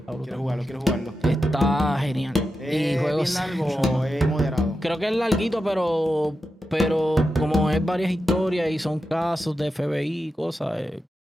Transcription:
0, 0, Header, 1, 2, 480
1, 0, Start_track
1, 0, Tempo, 370828
1, 643, Time_signature, 4, 2, 24, 8
1, 12548, End_track
2, 0, Start_track
2, 0, Title_t, "Drums"
2, 159, Note_on_c, 9, 63, 34
2, 289, Note_off_c, 9, 63, 0
2, 400, Note_on_c, 9, 63, 36
2, 530, Note_off_c, 9, 63, 0
2, 645, Note_on_c, 9, 63, 38
2, 775, Note_off_c, 9, 63, 0
2, 883, Note_on_c, 9, 63, 37
2, 1013, Note_off_c, 9, 63, 0
2, 1123, Note_on_c, 9, 63, 93
2, 1252, Note_off_c, 9, 63, 0
2, 1366, Note_on_c, 9, 63, 33
2, 1496, Note_off_c, 9, 63, 0
2, 1605, Note_on_c, 9, 63, 40
2, 1605, Note_on_c, 9, 64, 92
2, 1734, Note_off_c, 9, 63, 0
2, 1734, Note_off_c, 9, 64, 0
2, 1846, Note_on_c, 9, 63, 36
2, 1846, Note_on_c, 9, 64, 78
2, 1975, Note_off_c, 9, 63, 0
2, 1975, Note_off_c, 9, 64, 0
2, 2087, Note_on_c, 9, 63, 90
2, 2217, Note_off_c, 9, 63, 0
2, 2327, Note_on_c, 9, 63, 73
2, 2456, Note_off_c, 9, 63, 0
2, 2569, Note_on_c, 9, 63, 36
2, 2699, Note_off_c, 9, 63, 0
2, 2811, Note_on_c, 9, 63, 33
2, 2940, Note_off_c, 9, 63, 0
2, 3048, Note_on_c, 9, 63, 89
2, 3177, Note_off_c, 9, 63, 0
2, 3292, Note_on_c, 9, 63, 33
2, 3421, Note_off_c, 9, 63, 0
2, 3530, Note_on_c, 9, 63, 39
2, 3660, Note_off_c, 9, 63, 0
2, 3771, Note_on_c, 9, 63, 35
2, 3901, Note_off_c, 9, 63, 0
2, 4008, Note_on_c, 9, 63, 36
2, 4138, Note_off_c, 9, 63, 0
2, 4247, Note_on_c, 9, 63, 34
2, 4377, Note_off_c, 9, 63, 0
2, 4486, Note_on_c, 9, 63, 37
2, 4616, Note_off_c, 9, 63, 0
2, 4727, Note_on_c, 9, 63, 36
2, 4856, Note_off_c, 9, 63, 0
2, 4966, Note_on_c, 9, 63, 90
2, 5095, Note_off_c, 9, 63, 0
2, 5205, Note_on_c, 9, 63, 32
2, 5335, Note_off_c, 9, 63, 0
2, 5448, Note_on_c, 9, 63, 39
2, 5448, Note_on_c, 9, 64, 94
2, 5578, Note_off_c, 9, 63, 0
2, 5578, Note_off_c, 9, 64, 0
2, 5684, Note_on_c, 9, 63, 38
2, 5684, Note_on_c, 9, 64, 72
2, 5813, Note_off_c, 9, 63, 0
2, 5813, Note_off_c, 9, 64, 0
2, 5925, Note_on_c, 9, 63, 88
2, 6054, Note_off_c, 9, 63, 0
2, 6403, Note_on_c, 9, 63, 37
2, 6533, Note_off_c, 9, 63, 0
2, 6646, Note_on_c, 9, 63, 35
2, 6775, Note_off_c, 9, 63, 0
2, 6883, Note_on_c, 9, 63, 98
2, 7012, Note_off_c, 9, 63, 0
2, 7122, Note_on_c, 9, 63, 33
2, 7252, Note_off_c, 9, 63, 0
2, 7363, Note_on_c, 9, 63, 40
2, 7492, Note_off_c, 9, 63, 0
2, 7603, Note_on_c, 9, 63, 38
2, 7732, Note_off_c, 9, 63, 0
2, 7844, Note_on_c, 9, 63, 38
2, 7974, Note_off_c, 9, 63, 0
2, 8083, Note_on_c, 9, 63, 33
2, 8212, Note_off_c, 9, 63, 0
2, 8323, Note_on_c, 9, 63, 35
2, 8452, Note_off_c, 9, 63, 0
2, 8565, Note_on_c, 9, 63, 34
2, 8695, Note_off_c, 9, 63, 0
2, 8803, Note_on_c, 9, 63, 101
2, 8932, Note_off_c, 9, 63, 0
2, 9044, Note_on_c, 9, 63, 37
2, 9174, Note_off_c, 9, 63, 0
2, 9282, Note_on_c, 9, 63, 41
2, 9282, Note_on_c, 9, 64, 103
2, 9412, Note_off_c, 9, 63, 0
2, 9412, Note_off_c, 9, 64, 0
2, 9522, Note_on_c, 9, 63, 36
2, 9522, Note_on_c, 9, 64, 80
2, 9652, Note_off_c, 9, 63, 0
2, 9652, Note_off_c, 9, 64, 0
2, 9763, Note_on_c, 9, 63, 90
2, 9892, Note_off_c, 9, 63, 0
2, 10002, Note_on_c, 9, 63, 70
2, 10131, Note_off_c, 9, 63, 0
2, 10245, Note_on_c, 9, 63, 36
2, 10375, Note_off_c, 9, 63, 0
2, 10486, Note_on_c, 9, 63, 34
2, 10616, Note_off_c, 9, 63, 0
2, 10723, Note_on_c, 9, 63, 100
2, 10853, Note_off_c, 9, 63, 0
2, 10966, Note_on_c, 9, 63, 33
2, 11096, Note_off_c, 9, 63, 0
2, 11208, Note_on_c, 9, 63, 40
2, 11337, Note_off_c, 9, 63, 0
2, 11449, Note_on_c, 9, 63, 37
2, 11578, Note_off_c, 9, 63, 0
2, 11686, Note_on_c, 9, 63, 37
2, 11816, Note_off_c, 9, 63, 0
2, 11930, Note_on_c, 9, 63, 36
2, 12060, Note_off_c, 9, 63, 0
2, 12170, Note_on_c, 9, 63, 36
2, 12299, Note_off_c, 9, 63, 0
2, 12414, Note_on_c, 9, 63, 36
2, 12543, Note_off_c, 9, 63, 0
2, 12548, End_track
0, 0, End_of_file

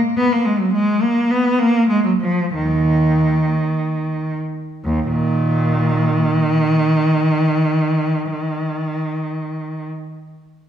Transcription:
0, 0, Header, 1, 2, 480
1, 0, Start_track
1, 0, Tempo, 546448
1, 632, Time_signature, 6, 3, 24, 8
1, 633, Tempo, 584226
1, 1593, Tempo, 649351
1, 2073, Tempo, 700117
1, 2553, Tempo, 750939
1, 3033, Tempo, 832178
1, 6895, End_track
2, 0, Start_track
2, 0, Title_t, "Cello"
2, 0, Program_c, 0, 42
2, 148, Note_on_c, 0, 59, 88
2, 266, Note_off_c, 0, 59, 0
2, 282, Note_on_c, 0, 58, 80
2, 396, Note_off_c, 0, 58, 0
2, 398, Note_on_c, 0, 56, 81
2, 515, Note_off_c, 0, 56, 0
2, 521, Note_on_c, 0, 54, 77
2, 638, Note_off_c, 0, 54, 0
2, 641, Note_on_c, 0, 56, 83
2, 866, Note_off_c, 0, 56, 0
2, 880, Note_on_c, 0, 58, 80
2, 1112, Note_off_c, 0, 58, 0
2, 1115, Note_on_c, 0, 59, 79
2, 1346, Note_on_c, 0, 58, 89
2, 1351, Note_off_c, 0, 59, 0
2, 1593, Note_off_c, 0, 58, 0
2, 1594, Note_on_c, 0, 56, 78
2, 1706, Note_off_c, 0, 56, 0
2, 1710, Note_on_c, 0, 54, 65
2, 1757, Note_off_c, 0, 54, 0
2, 1828, Note_on_c, 0, 53, 71
2, 2069, Note_off_c, 0, 53, 0
2, 2079, Note_on_c, 0, 39, 54
2, 2080, Note_on_c, 0, 51, 74
2, 2763, Note_off_c, 0, 39, 0
2, 3254, Note_off_c, 0, 51, 0
2, 3526, Note_on_c, 0, 39, 66
2, 3663, Note_off_c, 0, 39, 0
2, 3665, Note_on_c, 0, 46, 65
2, 3665, Note_on_c, 0, 51, 76
2, 4604, Note_off_c, 0, 46, 0
2, 6428, Note_off_c, 0, 51, 0
2, 6895, End_track
0, 0, End_of_file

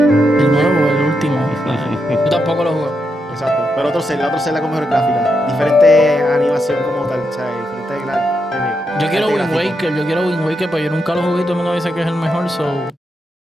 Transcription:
0, 0, Header, 1, 4, 480
1, 0, Start_track
1, 0, Tempo, 715137
1, 44, Time_signature, 3, 2, 24, 8
1, 524, Tempo, 773196
1, 1964, Tempo, 715990
1, 5324, Tempo, 739827
1, 6284, Tempo, 767263
1, 7724, Tempo, 728155
1, 8386, End_track
2, 0, Start_track
2, 0, Title_t, "Flute"
2, 0, Program_c, 0, 73
2, 0, Note_on_c, 0, 74, 85
2, 65, Note_on_c, 0, 72, 76
2, 75, Note_off_c, 0, 74, 0
2, 1007, Note_off_c, 0, 72, 0
2, 8386, End_track
3, 0, Start_track
3, 0, Title_t, "Harp"
3, 0, Program_c, 1, 46
3, 0, Note_on_c, 1, 43, 63
3, 0, Note_on_c, 1, 50, 47
3, 0, Note_on_c, 1, 55, 52
3, 0, Note_on_c, 1, 59, 54
3, 0, Note_on_c, 1, 62, 55
3, 60, Note_on_c, 1, 45, 57
3, 77, Note_off_c, 1, 43, 0
3, 77, Note_off_c, 1, 50, 0
3, 77, Note_off_c, 1, 55, 0
3, 283, Note_on_c, 1, 52, 45
3, 532, Note_on_c, 1, 60, 43
3, 569, Note_off_c, 1, 59, 0
3, 768, Note_on_c, 1, 64, 46
3, 772, Note_on_c, 1, 79, 58
3, 884, Note_on_c, 1, 76, 54
3, 1000, Note_on_c, 1, 67, 48
3, 1003, Note_off_c, 1, 76, 0
3, 1006, Note_on_c, 1, 76, 54
3, 1248, Note_off_c, 1, 64, 0
3, 1250, Note_on_c, 1, 64, 42
3, 1254, Note_on_c, 1, 74, 51
3, 1382, Note_off_c, 1, 62, 0
3, 1491, Note_on_c, 1, 72, 84
3, 1522, Note_off_c, 1, 45, 0
3, 1522, Note_off_c, 1, 52, 0
3, 1736, Note_off_c, 1, 79, 0
3, 2084, Note_off_c, 1, 76, 0
3, 2210, Note_on_c, 1, 76, 79
3, 2428, Note_off_c, 1, 60, 0
3, 2435, Note_off_c, 1, 74, 0
3, 2471, Note_on_c, 1, 77, 80
3, 2501, Note_off_c, 1, 67, 0
3, 2511, Note_off_c, 1, 64, 0
3, 2511, Note_off_c, 1, 76, 0
3, 2702, Note_on_c, 1, 79, 93
3, 2780, Note_off_c, 1, 72, 0
3, 3177, Note_off_c, 1, 77, 0
3, 3180, Note_on_c, 1, 77, 81
3, 3407, Note_on_c, 1, 76, 84
3, 3447, Note_off_c, 1, 77, 0
3, 3651, Note_on_c, 1, 74, 83
3, 3743, Note_off_c, 1, 79, 0
3, 3893, Note_on_c, 1, 71, 82
3, 4373, Note_on_c, 1, 72, 86
3, 4413, Note_off_c, 1, 71, 0
3, 4562, Note_off_c, 1, 76, 0
3, 4889, Note_off_c, 1, 74, 0
3, 5338, Note_on_c, 1, 77, 81
3, 5400, Note_off_c, 1, 77, 0
3, 5586, Note_on_c, 1, 79, 81
3, 5688, Note_off_c, 1, 72, 0
3, 5813, Note_off_c, 1, 79, 0
3, 5815, Note_on_c, 1, 79, 75
3, 6998, Note_off_c, 1, 79, 0
3, 7258, Note_on_c, 1, 72, 81
3, 7967, Note_on_c, 1, 76, 76
3, 8214, Note_on_c, 1, 77, 79
3, 8253, Note_off_c, 1, 76, 0
3, 8386, Note_off_c, 1, 72, 0
3, 8386, Note_off_c, 1, 77, 0
3, 8386, End_track
4, 0, Start_track
4, 0, Title_t, "Accordion"
4, 0, Program_c, 2, 21
4, 0, Note_on_c, 2, 55, 61
4, 37, Note_on_c, 2, 60, 62
4, 37, Note_on_c, 2, 69, 75
4, 1465, Note_off_c, 2, 55, 0
4, 1473, Note_off_c, 2, 60, 0
4, 1474, Note_off_c, 2, 69, 0
4, 1500, Note_on_c, 2, 60, 52
4, 1500, Note_on_c, 2, 69, 68
4, 1504, Note_on_c, 2, 53, 56
4, 2915, Note_off_c, 2, 69, 0
4, 2916, Note_off_c, 2, 60, 0
4, 2918, Note_off_c, 2, 53, 0
4, 2925, Note_on_c, 2, 69, 71
4, 2933, Note_on_c, 2, 59, 62
4, 2937, Note_on_c, 2, 55, 60
4, 4344, Note_off_c, 2, 59, 0
4, 4363, Note_on_c, 2, 65, 63
4, 5773, Note_off_c, 2, 69, 0
4, 5779, Note_off_c, 2, 55, 0
4, 5789, Note_off_c, 2, 65, 0
4, 5806, Note_on_c, 2, 55, 65
4, 5808, Note_on_c, 2, 71, 68
4, 5812, Note_on_c, 2, 62, 61
4, 7242, Note_off_c, 2, 55, 0
4, 7243, Note_off_c, 2, 71, 0
4, 7245, Note_off_c, 2, 62, 0
4, 7267, Note_on_c, 2, 52, 61
4, 7273, Note_on_c, 2, 69, 65
4, 7277, Note_on_c, 2, 60, 55
4, 8386, Note_off_c, 2, 52, 0
4, 8386, Note_off_c, 2, 60, 0
4, 8386, Note_off_c, 2, 69, 0
4, 8386, End_track
0, 0, End_of_file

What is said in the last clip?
El nuevo, el último. ¿sabes? Yo tampoco lo he jugado. Exacto. Pero otro Zelda, otro Zelda con mejores gráficas. Diferente animación como tal, ¿sabes? Diferente eh, Yo quiero Arte Wind gráfico. Waker, yo quiero Wind Waker, pero yo nunca lo jugué y todo el mundo dice que es el mejor, so...